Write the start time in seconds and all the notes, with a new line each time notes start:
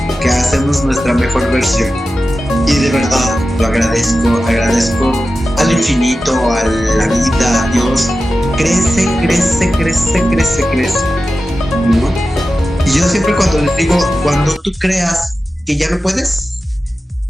Already playing: E2 E3 G#3 C#4 E4 G#4
0.08 E3 D#5, snare, closed hi-hat
0.19 E2 C#5
0.31 E2 C#4 B4, kick, snare, closed hi-hat
0.53 E2 D#5, kick, closed hi-hat
0.75 G#1 C#5, kick, closed hi-hat
0.86 A#4
0.97 E2 C#5, snare, closed hi-hat
1.07 E2
1.18 F#2 F#3 C#4 E4 A#4, kick, closed hi-hat
1.41 C#5, closed hi-hat
1.52 G#4
1.62 F#3 A#4, snare, closed hi-hat
1.73 A#2 C#5
1.83 F#2 C#4, closed hi-hat
1.95 F#4
2.06 F#2 G#4, closed hi-hat
2.17 A#4
2.26 C#2 C#3, closed hi-hat
2.39 D#5
2.49 A#3 C#5, snare, closed hi-hat
2.60 F#2
2.71 F#2 D#3 F#3 A#3 C#4 D#4 F#4 A#4 D#5, kick, closed hi-hat
2.93 G#4, closed hi-hat
3.05 F#4
3.15 D#3 D#5, snare, closed hi-hat
3.26 F#2 C#5
3.37 F#2 C#4 A#4, kick, closed hi-hat
3.59 F#2 D#5, kick, closed hi-hat
3.81 A#1 F#2 C#5, kick, closed hi-hat
3.93 A#4
4.03 A#3 C#5, closed hi-hat
4.14 F#2
4.24 F#2 F#3 A#3 C#4 E4 A#4, kick, closed hi-hat
4.47 C#5, closed hi-hat
4.58 G#4
4.68 F#3 A#4, snare, closed hi-hat
4.80 A#2 C#5
4.90 F#2 C#4, closed hi-hat
5.03 F#4
5.13 F#2 G#4, closed hi-hat
5.25 A#4
5.35 C#2 C#3, closed hi-hat
5.46 D#5
5.57 A#3 C#5, snare, closed hi-hat
5.67 B1
5.77 E2 E3 G#3 B3 E4 G#4 D#5
6.01 G#4
6.12 F#4
6.22 E3 D#5
6.34 C#5
6.44 C#4 A#4
6.66 D#5, kick
6.89 B2 C#5, mid tom
6.99 A#4, mid tom
7.10 G#3 C#5, snare
7.32 F#1 F#2 F#3 A#3 C#4 E4 A#4, kick, crash
7.36 E4
7.54 C#5, ride
7.65 G#4
7.76 F#3 A#4, snare, ride
7.86 A#1 C#5
7.98 F#1 C#4, snare, ride
8.09 F#4
8.20 F#1 G#4, snare, ride
8.31 A#4
8.42 C#2 C#3, ride
8.54 D#5
8.64 A#3 C#5, ride
8.75 F#1
8.84 F#1 F#2 F#3 A#3 D#4 A#4 D#5, kick, ride
9.07 G#4, ride
9.18 F#4
9.29 D#3 D#5, snare, ride
9.40 F#1 C#5
9.51 F#1 C#4 A#4, kick, ride
9.73 F#1 D#5, kick, snare, ride
9.95 A#1 F#2 C#5, kick, snare, ride
10.07 A#4
10.17 A#3 C#5, ride
10.28 F#1
10.38 F#1 F#2 F#3 C#4 E4 A#4, kick, ride
10.62 C#5, ride
10.72 G#4
10.83 F#3 A#4, snare, ride
10.94 A#1 C#5
11.05 F#1 C#4, snare, ride
11.17 F#4
11.27 F#1 G#4, snare, ride
11.38 A#4
11.48 C#2 C#3, ride
11.61 D#5
11.71 A#3 C#5, ride
11.82 B1
11.92 E1 E2 E3 G#3 C#4 E4 G#4 D#5, kick, ride
12.15 G#4, ride
12.26 F#4
12.36 E3 D#5, snare, ride
12.46 E1 C#5
12.59 E1 C#4 A#4, kick, snare, ride
12.80 E1 D#5, kick, snare, ride
13.02 G#1 C#5, kick, ride
13.12 A#4
13.24 E2 C#5, ride
13.34 E1
13.45 F#1 F#2 F#3 C#4 E4 A#4, kick, crash
13.67 C#5, ride
13.79 G#4
13.89 F#3 A#4, snare, ride
14.01 A#1 C#5
14.11 F#1 B3, snare, ride
14.22 C#4 F#4
14.32 F#1 G#4, snare, ride
14.44 A#4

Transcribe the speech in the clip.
que hacemos nuestra mejor versión. Y de verdad lo agradezco, agradezco al infinito, a la vida, a Dios. Crece, crece, crece, crece, crece. ¿No? Y yo siempre cuando les digo, cuando tú creas que ya no puedes,